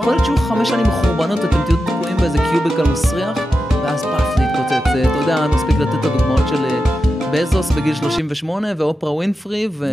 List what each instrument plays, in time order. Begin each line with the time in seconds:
Already playing: nylon-string guitar F3
0.02 nylon-string guitar C4 F4, cavaquinho F4 A4 C5 F5, trumpet A#4, cross-stick, ride
0.18 cavaquinho F4 A4 C5 F5, kick, ride
0.37 nylon-string guitar C3, kick, cross-stick, ride
0.53 nylon-string guitar C4 F4 A4, cavaquinho A4 C5 F5
0.68 cavaquinho F4 A4 C5 F5, trumpet D5, cross-stick, ride
0.84 cavaquinho A4 C5 F5, kick, ride
1.03 nylon-string guitar F3 A#3 D4 A4, cavaquinho D5 F5 A#5, kick, cross-stick, ride
1.21 cross-stick
1.34 nylon-string guitar A#3 D4 A4, cavaquinho A4 D5 F5 A#5, trumpet D5, ride
1.50 cavaquinho A4 D5 F5 A#5, trumpet C5, kick, cross-stick, ride
1.70 nylon-string guitar F3, kick, ride
1.86 nylon-string guitar A#3 D4 A4, cavaquinho D5 F5 A#5, cross-stick
2.01 cavaquinho A4 D5 F5 A#5, ride
2.17 nylon-string guitar B3 D4 G#4, cavaquinho D5 F5 A#5, kick, cross-stick, ride
2.35 nylon-string guitar E3, cavaquinho D4 G#4 E5, trumpet A#4, kick, ride
2.55 cross-stick
2.68 cavaquinho D4 G#4 B4 E5, trumpet B4, cross-stick, ride
2.84 nylon-string guitar B3 D4 G#4, cavaquinho D4 G#4 B4 E5, kick, ride
3.04 nylon-string guitar B2, trumpet D5, kick, cross-stick, ride
3.20 cavaquinho G#4 B4 E5
3.35 nylon-string guitar B3 D4 G#4, cavaquinho D4 G#4 B4 E5, trumpet D5, cross-stick, ride
3.51 cavaquinho G#4 B4 E5, trumpet C5, kick, ride
3.69 nylon-string guitar D#3 C4 G4 A4, cavaquinho A4 C5 G5, trumpet D5, kick, cross-stick, ride
3.88 cross-stick
4.02 nylon-string guitar C4 G4 A4, cavaquinho A4 C5 D#5 G5, trumpet D#5, ride
4.18 cavaquinho A4 C5 D#5 G5, kick, cross-stick, ride
4.37 nylon-string guitar D#3 C4 G4 A4, trumpet G5, kick, ride
4.54 cavaquinho C5 D#5 G5, cross-stick
4.69 cavaquinho A4 C5 D#5 G5, trumpet G5, ride
4.84 nylon-string guitar C4 F#4 A4, cavaquinho C5 D#5 G5, trumpet F#5, kick, cross-stick, ride
5.03 nylon-string guitar D3, cavaquinho F#4 A4 C5 D5, trumpet A4, kick, ride
5.22 cross-stick
5.35 cavaquinho F#4 A4 C5 D5, trumpet A#4, cross-stick, ride
5.51 nylon-string guitar C4 F#4, cavaquinho F#4 A4 C5 D5, kick, ride
5.70 nylon-string guitar A2, kick, cross-stick, ride
5.86 cavaquinho A4 C5 D5
6.01 nylon-string guitar C4 F#4 A4, cavaquinho F#4 A4 C5 D5, trumpet D5, cross-stick, ride
6.18 cavaquinho A4 C5 D5, kick, ride
6.36 nylon-string guitar F3 C4 D#4 A4, cavaquinho D#4 A4 C5 F5, trumpet A4, kick, cross-stick, ride
6.55 cross-stick
6.69 nylon-string guitar C4 D#4 A4, cavaquinho D#4 A4 C5 F5, ride
6.85 cavaquinho D#4 A4 C5 F5, kick, cross-stick, ride
7.04 nylon-string guitar C3 C4 D#4 A4, kick, ride
7.20 cavaquinho A4 C5 F5, cross-stick
7.35 cavaquinho D#4 A4 C5 F5, ride
7.51 nylon-string guitar F3 D4, cavaquinho A4 C5 F5, kick, cross-stick, ride
7.70 nylon-string guitar A#2, cavaquinho A#4 D5 F5 A5, kick, cross-stick, closed hi-hat
8.02 trumpet F4, cavaquinho A#4 D5 F5 A5, cross-stick, closed hi-hat